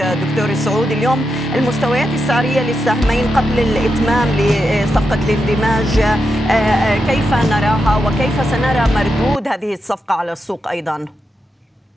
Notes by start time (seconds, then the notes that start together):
Already playing: D3 A3 E4
0.10 D2 A2 D3
1.29 D2 A2 D3
1.55 D2 A2 D3
3.01 D1 D2 A2 D3 G3, kick, crash
3.75 F1, crash
4.21 G1 D2 A2 D3
4.48 A1 D2 A2 D3, snare, crash
4.94 F1, kick
5.22 C2, crash
5.94 D1 D2 A2 D3, kick, crash
6.66 F1, crash
7.12 G1 D2 A2 D3
7.39 A1 D2 A2, snare, crash
7.43 D3
7.86 F1, kick
8.12 C2, crash
8.85 D1 D2 A2 D3, kick, crash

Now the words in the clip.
دكتور السعودي اليوم المستويات السعرية للسهمين قبل الإتمام لصفقة الاندماج آه آه كيف نراها وكيف سنرى مردود هذه الصفقة على السوق أيضاً؟